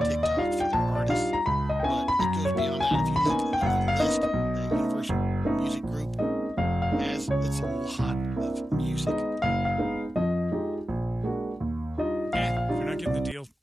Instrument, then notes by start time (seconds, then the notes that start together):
grand piano
0.00 D#2 D5
0.23 D#5
0.37 G3 D4 D#4 F4 F5
0.60 G5
0.73 A#1 A5
0.95 D5
1.08 G3 D4 D#4 F4 F5
1.33 A#5
1.46 C#2 B5
1.69 D#5
1.80 B3 C#4 G5
1.84 E4 G#5
2.08 B5
2.19 F#2 A#5
2.45 C#5
2.55 F#3 A#3 E4 E5
2.81 G#5
2.91 B1 D#3 A#5
3.16 B5
3.26 A#3 B3 C#4 D#4
3.30 G#5
3.53 G5
3.61 F#1 F5
3.66 F#5
3.88 F5
3.99 A#3 B3 C#4 D#4 D#5
4.23 D#5
4.33 B1
4.71 A3 B3 C#4 D#4
5.09 F#1
5.45 A3 B3 C#4 D#4
5.83 A#1
6.19 G#3 A#3 C4 C#4 D#4 D#5
6.57 F1 F2 F5
6.82 F5
6.92 G#3 A#3 C4 C#4 D#4
7.28 C#2 C#3 C#5
7.63 B3 C#4 E4
7.99 C2
8.36 A#3 C4 D4 E4
8.72 B1 D#3
9.07 G#3 B3 D#4 D#5
9.42 F#1 F5
9.65 F5
9.78 G#3 B3 D#4
10.16 F2 F3 D#5
10.52 G#3 D#4 F4 G4
10.89 A#1
11.24 G#3 A#3 D4 F#4
11.60 D#2
11.98 G3 D4 D#4 F4 D#5
12.33 A#1 F5
12.57 F5
12.69 G3 D4 D#4 F4
13.06 C2 C3 D5